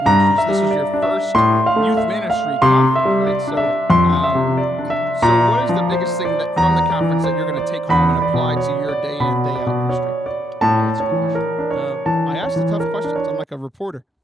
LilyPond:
<<
  \new Staff \with { instrumentName = "Grand piano" } { \time 4/4 \key a \phrygian \tempo 4 = 90 bes''8 e''8 d''8 e''8 c'''8 f''8 e''8 f''8 | c'''8 e''8 d''8 e''8 c'''8 e''8 d''8 e''8 | bes''8 d''8 c''8 d''8 bes''8 d''8 c''8 d''8 | b''8 d''8 cis''8 d''8 b''8 d''8 cis''8 d''8 |
a''8 cis''8 bes'8 cis''8 a''8 cis''8 bes'8 cis''8 | }
  \new Staff \with { instrumentName = "Grand piano" } { \clef bass \time 4/4 \key a \phrygian \tuplet 3/2 { g,8 r8 g8 r8 d'8 r8 a,8 r8 a8 } r4 | \tuplet 3/2 { c8 r8 g8 r8 d'8 r8 f,8 r8 c8 r8 d'8 r8 } | \tuplet 3/2 { bes,8 r8 f8 } r4 \tuplet 3/2 { e,8 r8 e8 } r4 | \tuplet 3/2 { e,8 r8 b,8 } r4 \tuplet 3/2 { b,8 r8 b,8 } r4 |
\tuplet 3/2 { a,8 r8 e8 r8 d'8 r8 e8 r8 e8 r8 d'8 r8 } | }
>>